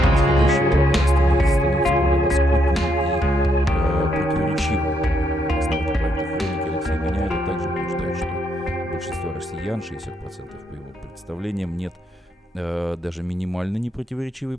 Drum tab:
SD |----o-------o---|----o-------o---|----------------|----------------|
FT |o-----o-o-----oo|o-----o-o-----oo|----------------|----------------|
BD |o-----o---------|o-----o---o-----|----------------|----------------|